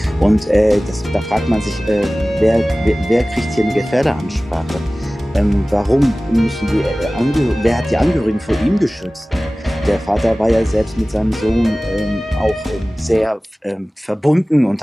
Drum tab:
CC |----------------|----------------|----------------|----------------|
RD |xx-xxx-xxx-xxx-x|xx-xxx-xxx-xxx-x|xx-xxx-xxx-xxx-x|----------------|
HH |p-p-p-p-p-p-p-p-|p-p-p-p-p-p-p-p-|p-p-p-p-p-p-p-p-|----------------|
SD |----o--o--ooo--o|----o--o--ooo---|----o--o--ooo---|o--o----o-oo-o-o|
BD |oo-o---------o--|oo-o------o--o--|oo-o---------o--|o--o----o-oo-o-o|

CC |x---------------|
RD |--xxx-xxx-xxx-xx|
HH |--p-p-p-p-p-p-p-|
SD |----o--o----o---|
BD |o-o--o----o--o--|